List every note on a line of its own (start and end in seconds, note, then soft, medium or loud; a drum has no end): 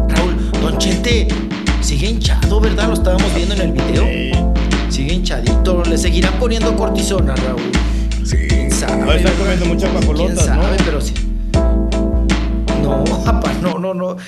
0.00 1.45 A1 loud
0.00 0.48 G3 medium
0.00 0.49 A3 medium
0.00 0.49 C4 medium
0.00 0.49 E4 medium
0.16 snare loud
0.16 closed hi-hat medium
0.52 0.68 G3 medium
0.52 0.68 A3 medium
0.52 0.69 C4 medium
0.52 0.69 E4 medium
0.52 snare soft
0.52 closed hi-hat medium
0.72 2.38 G3 medium
0.72 2.39 A3 medium
0.72 2.39 C4 medium
0.77 2.40 E4 medium
0.91 closed hi-hat medium
1.11 kick medium
1.29 snare soft
1.29 closed hi-hat medium
1.51 snare soft
1.67 2.40 A1 medium
1.67 snare loud
1.67 closed hi-hat medium
2.05 closed hi-hat medium
2.25 kick loud
2.42 2.97 A1 medium
2.42 2.76 F3 medium
2.42 2.77 A3 medium
2.42 2.77 C4 medium
2.42 2.77 E4 medium
2.42 kick loud
2.42 closed hi-hat medium
2.64 snare soft
2.80 3.52 F3 medium
2.80 3.53 A3 medium
2.80 3.53 C4 medium
2.80 3.53 E4 loud
2.80 closed hi-hat medium
3.01 4.30 A1 loud
3.19 snare loud
3.19 open hi-hat medium
3.56 3.72 F3 medium
3.56 3.72 A3 medium
3.56 3.73 C4 medium
3.56 3.73 E4 medium
3.56 closed hi-hat medium
3.77 4.29 F3 medium
3.77 4.29 A3 medium
3.77 4.30 C4 medium
3.77 4.30 E4 medium
3.77 snare medium
3.95 kick loud
3.95 closed hi-hat medium
4.31 5.06 A1 loud
4.31 5.42 F3 medium
4.31 5.42 A3 medium
4.31 5.43 C4 medium
4.31 kick medium
4.31 closed hi-hat medium
4.36 5.44 F4 medium
4.56 snare soft
4.71 snare loud
4.71 closed hi-hat medium
5.09 5.43 E1 medium
5.09 closed hi-hat medium
5.46 6.01 A1 loud
5.46 5.80 G3 medium
5.46 5.81 A3 medium
5.46 5.81 C4 medium
5.46 5.82 E4 loud
5.46 kick loud
5.46 closed hi-hat loud
5.85 6.56 G3 medium
5.85 6.57 A3 medium
5.85 6.57 C4 medium
5.85 6.58 E4 medium
5.85 closed hi-hat medium
6.06 7.53 A1 loud
6.22 snare loud
6.22 closed hi-hat medium
6.61 6.76 G3 medium
6.61 6.76 A3 medium
6.61 6.77 C4 medium
6.61 6.77 E4 loud
6.61 snare soft
6.61 closed hi-hat medium
6.78 8.45 G3 medium
6.78 8.46 A3 medium
6.78 8.47 C4 medium
6.83 8.47 E4 medium
6.98 closed hi-hat medium
7.19 kick medium
7.36 snare soft
7.36 closed hi-hat medium
7.58 snare soft
7.73 9.05 A1 medium
7.73 snare loud
7.73 closed hi-hat medium
8.11 closed hi-hat medium
8.32 kick medium
8.50 8.84 G3 medium
8.50 8.84 A3 medium
8.50 8.85 C4 medium
8.50 8.85 E4 medium
8.50 kick loud
8.50 closed hi-hat medium
8.71 snare soft
8.88 9.60 G3 medium
8.88 9.60 A3 medium
8.88 9.60 C4 medium
8.88 9.61 E4 loud
8.88 closed hi-hat medium
9.09 10.37 A1 loud
9.26 snare loud
9.26 open hi-hat medium
9.63 9.79 G3 medium
9.63 9.80 A3 medium
9.63 9.80 C4 medium
9.63 9.80 E4 medium
9.63 closed hi-hat medium
9.82 11.49 G3 medium
9.82 11.49 A3 medium
9.82 11.50 C4 medium
9.82 snare medium
9.87 11.51 E4 medium
10.02 kick loud
10.02 closed hi-hat medium
10.40 11.13 A1 loud
10.40 kick loud
10.40 closed hi-hat medium
10.62 snare soft
10.78 snare loud
10.78 closed hi-hat medium
11.16 11.50 E1 medium
11.16 closed hi-hat medium
11.54 12.08 A1 loud
11.54 11.88 G3 medium
11.54 11.88 A3 medium
11.54 11.88 C4 medium
11.54 11.89 E4 loud
11.54 kick loud
11.54 closed hi-hat medium
11.91 12.63 G3 medium
11.91 12.64 A3 medium
11.91 12.64 C4 medium
11.91 12.65 E4 medium
11.91 closed hi-hat medium
12.13 13.61 A1 loud
12.30 snare loud
12.30 closed hi-hat medium
12.67 12.83 G3 medium
12.67 12.83 A3 medium
12.67 12.84 C4 medium
12.67 12.84 E4 medium
12.67 snare soft
12.67 closed hi-hat medium
12.87 13.73 G3 medium
12.87 13.73 A3 medium
12.87 13.73 C4 medium
12.91 13.73 E4 loud
13.06 closed hi-hat medium
13.26 kick medium
13.45 snare medium
13.45 closed hi-hat medium
13.66 snare soft